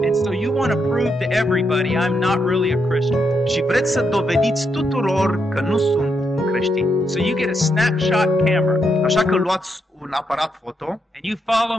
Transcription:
steel-string acoustic guitar
Already playing: C#3 G#3 B4
0.01 E4
0.20 G#2
0.43 C#4
0.64 D#3 C#5
0.84 C#3
1.04 B2 D#5
1.26 F#4
1.47 F#3
1.69 F#4
1.88 F#3 B4
2.08 D#4
2.28 F#3 F#4
2.50 B4
2.70 B2 G#4
2.90 G#4
3.11 B3 C#5
3.32 G#4
3.51 B2
3.74 D#4
3.95 A#2 D#5
4.13 B2
4.34 C#3 E5
4.77 C#4
5.16 G#2 C#5
5.38 E4
5.58 C#4 G#4
5.79 C#5
5.99 C#3 C#5
6.18 C#5
6.38 F#3 A#4
6.60 F#4
6.80 C#3
7.00 F#4
7.20 F#3 B4
7.41 F#4
7.60 D#3 A#4
7.82 A#4
8.01 F#3 C#5
8.40 D#3
8.62 F#4
8.82 F#3 D#5
9.05 A#4
9.25 F#3 F#5

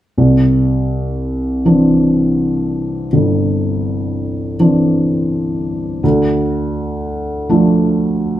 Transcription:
felt piano
0.18 C2
1.65 E3 C4 D4
3.13 G1
4.60 E3 C4 D4
6.03 D2
7.49 F3 A3 D4

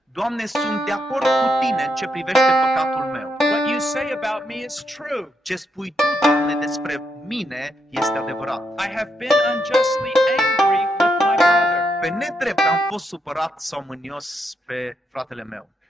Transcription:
pipa
0.55 D4
1.22 C3 C4
2.35 C4
3.40 D4
5.99 D5
6.22 D3 D4
7.96 A2
8.02 A4
9.30 D5
9.74 C5
10.15 C5
10.39 A4
10.59 G4
11.00 F4
11.20 G4
11.38 F3 F4
12.58 G4

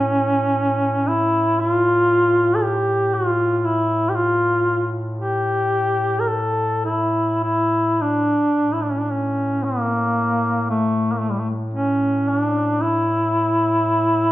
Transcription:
duduk
Already playing: A2 C#4
1.08 E4
1.60 F4
2.56 A4
2.63 G4
3.14 F4
3.59 F4
3.65 E4
4.09 G4
4.16 F4
5.19 G4
6.20 A#4
6.27 A4
6.85 E4
7.43 E4
8.02 D4
8.57 A2
8.74 E4
8.83 D4
8.92 C#4
9.01 D4
9.11 C#4
9.64 A#3
10.70 A3
11.12 A#3
11.20 A3
11.31 G3
11.39 A3
11.74 C#4
12.29 D4
12.81 E4

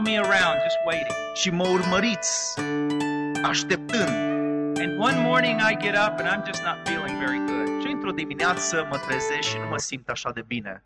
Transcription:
guzheng
Already playing: G3 G4 G5
0.05 E5
0.24 D5
0.34 G5
0.40 E5
0.92 D5
1.10 D5
1.64 B4 B5
1.69 G5 A5
1.76 E5
1.81 B4 D5
2.57 D3 D5
2.90 B5
3.00 A5
3.35 G5
3.89 E5
4.01 D3
4.07 D5
4.76 G5
5.09 E3 E5
5.46 B3
5.82 E4
6.18 G4
6.54 D5
6.86 G3 G5
7.08 D4
7.27 G4
7.48 A4
7.67 D5
8.39 G4
8.44 A5 B5
8.48 G5
8.53 D5 E5
8.93 B4
9.03 B4
9.12 A4
9.44 A2 A4

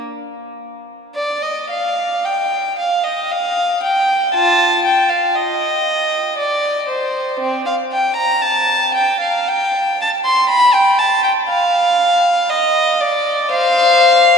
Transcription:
violin
1.15 D5
1.42 D#5
1.70 F5
2.25 G5
2.79 F5
3.04 D#5
3.31 F5
3.83 G5
4.34 F4 A5
4.85 G5
5.10 F5
5.35 D#5
6.38 D5
6.88 C5
7.40 C4
7.66 F5
7.93 G5
8.16 A#5
8.42 A5
8.94 G5
9.20 F5
9.48 G5
10.01 A5
10.25 C6
10.49 B5
10.73 G5
10.99 A5
11.24 G5
11.49 F5
12.50 D#5
13.00 D5
13.51 C5 F5

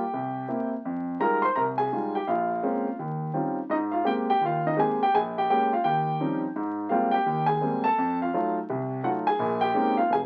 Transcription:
grand piano
Already playing: G4 G5
0.14 C2
0.48 A#3 C4 E4
0.85 F2
1.20 G3 G#3 D#4 F4 A#4 A#5
1.42 C5 C6
1.56 C2 A#4 A#5
1.78 G#4 G#5
1.92 G3 G#3 D#4 F4
2.15 G4 G5
2.27 A#1 F4 F5
2.63 G#3 A#3 C4 C#4
2.99 D#2
3.34 G3 C4 C#4 D#4 F4
3.70 G#2 D#4 D#5
3.92 F4 F5
4.04 G#3 A#3 C4 G4 G5
4.30 G4 G5
4.41 D#2 F4
4.46 F5
4.66 D#4 D#5
4.77 G#3 A#3 C4 G4 G#4 G#5
5.03 G4 G5
5.14 A#1 G#4 G#5
5.38 G4 G5
5.50 G#3 A#3 C#4 G4 G5
5.73 F4 F5
5.84 D#2 G4 G5
6.20 F3 G3 C4 C#4 D#4
6.56 G#2
6.89 G3 G#3 A#3 C4 F4 F5
7.11 G4 G5
7.26 D#2
7.46 G#4 G#5
7.61 G3 G#3 A#3 C4
7.84 A4 A5
7.98 F2
8.22 F4 F5
8.34 F#3 A3 D#4 F4
8.69 C2 C3
9.03 F#3 A3 D#4 F4 F#4 F#5
9.27 G#4 G#5
9.39 A#1 A#2
9.61 G4 G5
9.74 G#3 A#3 C4 C#4 D#4
9.97 F4 F5
10.10 F1 G#5
10.14 G#4

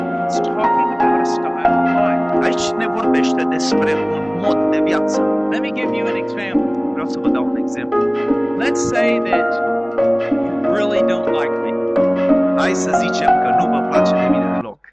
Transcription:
felt piano
Already playing: F2 F5
0.34 C4 F4 G#4
0.64 A#5
1.00 C4 F4 G#4 G#5
1.65 F2 F5
1.98 D#5
2.33 C4 F4 G#4
3.03 C4 F4 G#4
3.71 G#2 A#4
4.44 C4 D#4 G#4 D#5
5.14 C4 D#4 G#4 C5
5.83 A#2 A#4
6.53 C4 C#4 F4
7.25 C4 C#4 F4
7.92 A#2 G#4
8.28 C#4 A#4
8.63 F4
8.95 A#3 D#5
9.33 F4 F5
9.67 A#3
9.98 A#2 C#5
10.31 C#4
10.64 F4 D#5
10.96 A#3 C#5
11.27 F4 A#4
11.63 A#3
11.96 F#2 C#5
12.29 C#4 D#5
12.63 F#4
12.93 A#3 F5
13.27 F#4 F#5
13.62 A#3
13.95 F#2 D#5
14.29 C#4

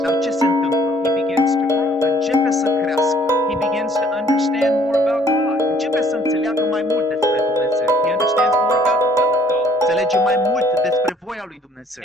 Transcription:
music box
Already playing: C#6
0.08 A#4 E5
0.41 C#4 A#5
0.72 A#4 E5
1.05 A#4 E5
1.37 C#4 G5
1.70 A#4 D#5
2.01 A#4 D#5
2.34 C#4 G5
2.66 A#4 D#5
2.97 A#4 D#5 A#5
3.29 B4 B5
3.62 D#5 G#5
3.95 D#5 G#5
4.28 C#4 G#5
4.61 C#5 E5
4.94 C#5 E5
5.27 D#4 G5
5.60 A#4 D#5
5.93 A#4 D#5
6.25 D#4
6.57 A#4 D#5
6.90 A#4 D#5
7.22 G#4 B4 G#5
7.39 D#5
7.56 B4
7.72 D#5
7.88 B4 D#5 B5
8.04 D#5
8.20 G#4 E5 C#6
8.37 B4 F#5 D#6
8.53 D#5 B5
8.70 B4 E5 C#6
8.85 D#5 B5
9.01 B4
9.17 B4 D#5 B5
9.33 D#5
9.49 B4
9.65 D#5
9.81 B4 G#5
9.97 D#5
10.13 B4 F#5
10.30 B4
10.45 D#5
10.61 B4
10.77 D#5
10.92 B4

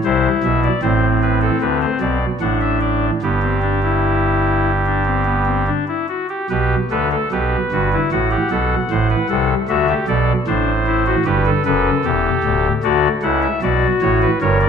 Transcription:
pipe organ
0.04 C2 C3 E4 C5
0.43 B1 B2 E5
0.63 D5
0.82 A1 A2 C4 C5
1.22 B4
1.42 A4
1.61 D2 D3 B4
1.81 C5
2.00 B1 B2 D5
2.40 A1 A2 D4 F#5
2.61 E5
2.81 D5
3.22 G1 G2 B3 G4
3.42 C4
3.62 D4
3.83 E4
4.86 D4
5.06 C4
5.25 B3
5.46 C4
5.67 D4
5.88 E4
6.08 F#4
6.29 G4
6.50 B1 B2 G4 B4
6.91 D2 D3 A4 B4
7.12 A4
7.32 B1 B2 G4 B4
7.72 G1 G2 F#4
7.93 E4
8.12 A1 A2 F#4 F#5
8.31 G4
8.51 B1 B2 A4
8.91 A1 A2 C5
9.10 B4
9.30 C2 C3 A4
9.68 D2 D3 F#4 E5
9.88 G4
10.08 B1 B2 A4 D5
10.47 A1 A2 D4 C5
10.86 E4
11.06 F#4
11.25 G1 G2 G4 B4
11.46 A4
11.65 F#1 F#2 A4 B4
12.04 E1 E2 G4
12.44 D1 D2
12.83 D2 D3 F#4 D5
13.22 C#2 C#3 E4 F#5
13.42 E5
13.62 B1 B2 F#4 D5
14.02 A1 A2 C#5
14.22 B4
14.41 G1 G2 A#4 C#5
14.61 D5

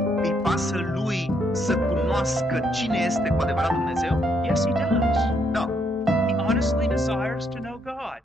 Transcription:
grand piano
Already playing: C4 D5
0.06 G#3
0.18 C5
0.45 G2 C4 G4
0.87 C3
1.29 G2 B3
1.41 A4
1.54 B4
1.68 D2 C5
1.82 D5
1.96 B4
2.11 C3 C4 C5
2.36 E5
2.51 B2
2.63 G5
2.90 A2 C4 F5
3.16 E5
3.30 F2
3.43 F5
3.57 G5
3.70 F3 C4 A5
3.96 G5
4.10 F2
4.23 F5
4.49 G2 B3 D5
4.76 E5
4.91 D2
5.02 F5
5.16 G5
5.30 A2 C4
5.68 A3
6.07 G2 B3 E5
6.48 D2
6.61 D5
6.90 C3 C4 G4 C5

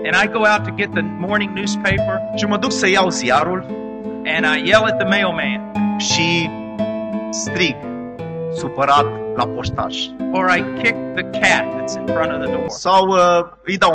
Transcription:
nylon-string guitar
Already playing: A3 E4 C5
0.21 A3 E4
0.56 A2 E4
0.92 G#3 D4
1.28 G#3 D4
1.63 G#3 D4
1.98 A2 E5
2.33 A3 C4
2.66 A3 C4 C5
3.00 A3 C4
3.34 C3 E4
3.69 A3 C4
4.04 A3 C4
4.38 A3 C4
4.73 B2 E5
5.08 G#3 D4
5.42 G#3 D4
5.75 G#3 D4 G#5
6.10 C3 A5
6.44 A3 E4
6.79 A3 E4 E5
7.12 A3 E4
7.46 D3 D5
7.82 B3 F4
8.19 E3 B4
8.57 D4 F4
8.96 A2 A4
9.37 C4 E4
9.78 C4 E4
10.19 C4 E4
10.58 C3 C4 G4
10.77 E4
10.95 C4
11.14 G3
11.33 C4 E5
11.41 F5
11.49 E4 G4 E5
11.71 C4
11.90 G3
12.08 E2 E4 C5
12.27 C4
12.46 G3 D4 B4

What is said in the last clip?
And I go out to get the morning newspaper Și mă duc să iau ziarul and I yell at the mailman și strig, supărat la poștaș. or I kick the cat that's in front of the door Sau uh, îi dau